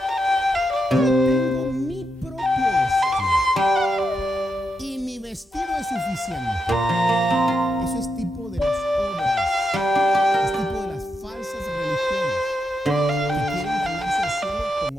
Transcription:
0.00 0.55 G5 medium
0.10 0.19 A#5 medium
0.18 0.56 G5 loud
0.54 0.93 F5 medium
0.54 0.72 F5 medium
0.73 0.94 D5 medium
0.91 3.19 C3 medium
0.91 1.01 C5 medium
0.91 1.69 C5 medium
0.99 1.09 D5 medium
1.07 1.70 C5 medium
2.38 2.47 A#5 medium
2.43 3.21 G5 loud
2.43 3.04 G5 loud
3.02 3.13 C6 loud
3.14 3.21 D6 medium
3.19 3.59 C6 loud
3.19 3.58 C6 loud
3.56 5.92 G3 medium
3.56 4.00 G5 medium
3.56 3.79 G5 medium
3.77 4.00 F5 medium
3.98 4.76 D5 medium
5.53 5.87 G5 medium
5.87 5.95 G5 medium
5.87 5.97 G5 medium
5.93 6.35 F5 medium
5.93 6.33 F5 medium
6.34 6.73 G5 medium
6.69 8.98 A#2 medium
6.69 7.85 A#5 loud
6.69 7.85 A#5 medium
6.89 8.41 F3 soft
7.09 8.61 A#3 soft
7.30 8.81 C4 soft
7.48 8.99 F4 soft
8.59 9.13 D5 medium
8.59 9.20 D5 medium
9.17 9.71 G5 medium
9.17 9.39 G5 loud
9.37 9.77 F5 medium
9.74 12.11 G3 medium
9.74 10.89 G5 medium
9.74 10.94 G5 loud
9.95 11.53 D4 soft
10.14 11.73 G4 soft
10.34 11.92 A#4 soft
10.54 12.11 D5 soft
11.34 12.91 C5 medium
12.86 14.89 D3 medium
12.90 13.10 D5 loud
13.09 13.31 F5 medium
13.29 13.49 G5 medium
13.48 13.65 F5 medium
13.67 13.87 G5 medium
13.86 14.03 F5 medium
14.04 14.24 G5 loud
14.23 14.43 F5 medium
14.42 14.89 D5 loud

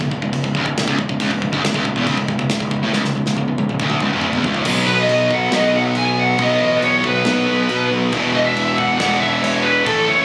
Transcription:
0.00 0.10 C#1 medium
0.00 0.10 C#2 medium
0.00 kick medium
0.11 0.21 C#1 medium
0.11 0.21 C#2 medium
0.11 kick medium
0.22 0.32 C#1 medium
0.22 0.32 C#2 medium
0.22 kick medium
0.33 0.43 C#1 medium
0.33 0.44 C#2 medium
0.33 kick medium
0.33 crash medium
0.44 0.54 C#1 medium
0.44 0.55 C#2 medium
0.44 kick medium
0.55 0.65 D1 loud
0.55 0.65 D2 loud
0.55 kick loud
0.66 0.76 C#1 medium
0.66 0.77 C#2 medium
0.66 kick loud
0.78 0.87 C#1 medium
0.78 0.87 C#2 medium
0.78 snare loud
0.78 crash medium
0.88 0.97 C#1 loud
0.88 0.98 C#2 loud
0.88 kick loud
0.99 1.08 C#1 medium
0.99 1.08 C#2 medium
0.99 kick loud
1.09 1.19 C#1 medium
1.09 1.20 C#2 medium
1.09 kick medium
1.20 1.30 C#1 loud
1.20 1.30 C#2 loud
1.20 kick loud
1.20 crash medium
1.31 1.41 C#1 medium
1.31 1.41 C#2 medium
1.31 kick medium
1.42 1.52 C#1 medium
1.42 1.53 C#2 medium
1.42 kick medium
1.53 1.63 D1 loud
1.53 1.63 D2 loud
1.53 kick medium
1.64 1.74 C#1 medium
1.64 1.74 C#2 medium
1.64 snare loud
1.64 crash medium
1.74 1.84 C#1 loud
1.74 1.85 C#2 loud
1.74 kick loud
1.85 1.95 C#1 medium
1.85 1.96 C#2 medium
1.85 kick medium
1.96 2.06 E1 loud
1.96 2.06 E2 loud
1.96 kick medium
2.07 2.17 C#1 medium
2.07 2.17 C#2 loud
2.07 kick loud
2.07 crash medium
2.17 2.28 C#1 medium
2.17 2.29 C#2 medium
2.17 kick medium
2.28 2.38 C#1 medium
2.28 2.40 C#2 medium
2.28 kick loud
2.39 2.49 C#1 medium
2.39 2.50 C#2 medium
2.39 kick medium
2.50 2.60 C#1 medium
2.50 2.61 C#2 medium
2.50 snare loud
2.50 crash medium
2.60 2.71 C#1 medium
2.60 2.71 C#2 medium
2.60 kick loud
2.71 2.82 C#1 medium
2.71 2.82 C#2 medium
2.71 kick medium
2.83 2.93 A1 medium
2.83 2.93 A2 loud
2.93 3.04 C#1 loud
2.93 3.03 C#2 loud
2.93 snare medium
3.04 3.15 C#1 medium
3.04 3.14 C#2 medium
3.04 snare medium
3.15 3.25 C#1 medium
3.15 3.26 C#2 medium
3.26 3.36 C#1 medium
3.26 3.36 C#2 medium
3.26 snare medium
3.37 3.47 C#1 medium
3.37 3.47 C#2 medium
3.37 high tom medium
3.47 3.57 C#1 medium
3.47 3.58 C#2 medium
3.58 3.68 C#1 medium
3.58 3.69 C#2 medium
3.58 high tom medium
3.69 3.79 C#1 medium
3.69 3.81 C#2 medium
3.69 mid tom medium
3.80 4.00 D1 loud
3.80 4.01 D2 loud
3.80 kick loud
3.90 mid tom medium
4.00 4.12 C#1 loud
4.00 4.12 C#2 medium
4.00 mid tom loud
4.12 4.32 D1 loud
4.12 4.33 D2 loud
4.21 mid tom loud
4.33 4.43 E1 loud
4.33 4.44 E2 loud
4.33 floor tom medium
4.44 4.65 C#1 medium
4.44 4.66 C#2 loud
4.44 floor tom loud
4.54 floor tom loud
4.65 4.85 B1 loud
4.65 5.52 B2 medium
4.65 5.53 F#3 loud
4.65 5.54 B3 medium
4.65 kick loud
4.65 crash loud
4.65 crash medium
4.87 5.06 B1 loud
4.87 4.98 B4 medium
5.00 5.33 D#5 loud
5.08 5.28 B1 medium
5.08 crash medium
5.31 5.50 B1 medium
5.31 5.54 F#5 medium
5.31 kick loud
5.51 5.71 B1 medium
5.51 6.38 B2 medium
5.51 6.39 F#3 medium
5.51 6.42 B3 medium
5.51 5.74 D#5 loud
5.51 snare loud
5.51 crash medium
5.74 5.93 B1 medium
5.74 5.82 F#5 loud
5.95 6.33 B1 loud
5.95 6.19 G#5 loud
5.95 crash medium
6.20 6.41 F#5 loud
6.38 6.58 B1 loud
6.38 7.25 B2 medium
6.38 7.26 F#3 medium
6.38 7.28 B3 loud
6.38 6.62 D#5 loud
6.38 kick loud
6.38 crash medium
6.60 6.79 A1 loud
6.60 6.79 D#5 loud
6.77 6.83 B4 medium
6.82 7.02 E2 medium
6.82 7.04 C#5 medium
6.82 crash medium
7.04 7.23 B1 medium
7.04 7.89 B4 medium
7.04 kick medium
7.25 7.45 B1 medium
7.25 8.12 B2 medium
7.25 8.13 F#3 medium
7.25 8.13 B3 loud
7.25 snare loud
7.25 crash medium
7.48 7.67 B1 medium
7.69 7.88 B2 loud
7.69 crash medium
7.91 8.10 B1 loud
8.12 8.32 E1 loud
8.12 8.98 E2 medium
8.12 8.99 B2 loud
8.12 9.01 E3 loud
8.12 kick loud
8.12 crash medium
8.34 8.53 E1 medium
8.34 8.45 D#5 loud
8.45 8.79 E5 loud
8.56 8.75 E1 medium
8.56 crash medium
8.77 8.97 E1 medium
8.77 8.97 F#5 loud
8.77 kick loud
8.98 9.19 E1 loud
8.98 9.84 E2 medium
8.98 9.85 B2 medium
8.98 9.86 E3 medium
8.98 9.19 F#5 loud
8.98 snare loud
8.98 crash medium
9.20 9.40 E1 medium
9.20 9.41 E5 loud
9.43 9.80 E1 loud
9.43 9.65 C#5 loud
9.43 crash medium
9.63 9.84 B4 medium
9.85 10.05 A1 loud
9.85 10.24 A2 medium
9.85 10.24 E3 loud
9.85 10.24 A3 loud
9.85 10.08 A4 medium
9.85 kick loud
9.85 crash medium
10.07 10.24 F#1 medium
10.07 10.24 C#5 medium

